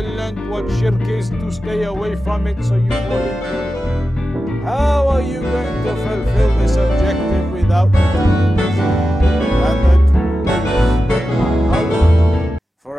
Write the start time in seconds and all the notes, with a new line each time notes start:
0.04 G1 G3 D4 F4 A#4
0.36 G3 D4 F4 A#4
0.56 G3 C4 F4 A#4
0.68 A#1 G3 D4 F4 A#4
1.00 G3 D4 F4 A#4
1.31 F1 F3 D#4 A4 D5
1.63 F3 D#4 A4 D5
1.94 C2 F3 D#4 A4 D5
2.25 F3 D#4 A4 D5
2.57 A#1 A#3 D4 A4 C5
2.89 A1 A#3 C4 D4 F4 A4 C5 D5
3.08 G3 A3 C4 D4 F4 A4 C5
3.20 F1 A#3 D4 A4 C5
3.41 F3 C4 D4 A4
3.52 A#3 D4 A4 C5
3.74 G3 D4 E4 B4
3.83 E1 E3 B3 D4
3.88 G4
4.16 E3 B3 D4 G4
4.34 G3 A#3 C#4 E4, muted upright bass stroke
4.47 A1 A3 C#4 G4 A#4
4.78 C#2 A3 C#4 G4 A#4
5.09 D2 D3 E3 A3 B3 D4 F#4
5.41 C#2 D3 A3 B3 D4 F#4 B4
5.63 A3 D4 F#4 C#5
5.72 A1 D3 A3 B3 F#4
5.85 A3 D4 F#4 B4
5.96 F#3 B3 D4 A4
6.04 D3 A3 B3 F#4
6.24 A#1 A3 D4 F#4 B4
6.36 A1 A2 G3 A3 C4 E4 G4 C5
6.48 G3 C4 E4 A4
6.55 E3 A3 D4 G4
6.60 G3 C4 E4 B4
6.67 A2 G3 A3 C4 E4 G4 C5
6.86 F#3 A3 C4 D4 F#4 A4 D5
6.99 D2 D3 F#3 C4 E4
7.18 E3 A3 D4 E4
7.30 D2 D3 F#3 C4 E4
7.61 G2 F#3 B3 D4
7.92 E2 G2 F#3 A3 B3 C#4 D4 F#4 C#5
8.12 D3 E3 G3 A3 B3 D4 F#4 B4, muted upright bass stroke
8.24 F#2 G2 F#3 B3 D4
8.55 G2 F#3 A3 B3 D4 A4
8.76 B2 D3 E3 G3 A3 B3 D4 F#4 G4
8.88 E2 E3 G3 D4 F#4
9.20 D2 D3 E3 G3 B3 D4 F#4 B4
9.39 E3 G3 B3 C#4 E4 G4 A4 C#5
9.51 A1 A2 G3 C#4 F#4
9.82 C#2 A2 G3 C#4 F#4
10.13 D2 D3 F#3 A3 B3 C#4 E4 A4
10.45 G1 D3 F#3 A3 C#4 D4 F#4 C#5
10.65 D3 F#3 A3 B3 D4 F#4 B4
10.76 A1 D3 F#3 A3 C#4
11.08 B1 C#3 D3 F#3 A3 C#4 D4 A4
11.27 B2 E3 G#3 B3 C#4 G#4
11.39 C#2 C#3 F#3 G#3 B3 E4 G#4
11.70 G#2 C#3 E3 G#3 B3 C#4 E4 G#4 C#5
11.91 A#2 E3 G3 A3 D4 E4 A4
12.01 E2 C3 A#3 E4
12.05 A4
12.32 D2 C3 A#3 E4 A4